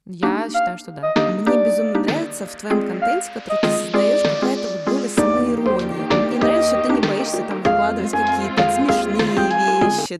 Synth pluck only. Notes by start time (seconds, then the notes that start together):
0.23 A#3 D4 D#4 G4
1.15 A#3 D4 D#4 G4
1.46 A#3 D4 D#4 G4
1.95 A#3 D4 D#4 G4
2.70 G#3 C4 F4 G#4
3.63 G#3 C4 F4 G#4
3.94 G#3 C4 F4 G#4
4.42 G#3 C4 F4 G#4
4.87 G#3 C4 F4 G#4
5.17 A#3 D4 D#4 G4
6.10 A#3 D4 D#4 G4
6.41 A#3 D#4 G4
6.89 A#3 D4 D#4 G4
7.65 G#3 C4 F4 G#4
8.57 G#3 C4 F4 G#4
8.89 G#3 C4 F4 G#4
9.37 G#3 C4 F4 G#4
9.82 G#3 C4 F4 G#4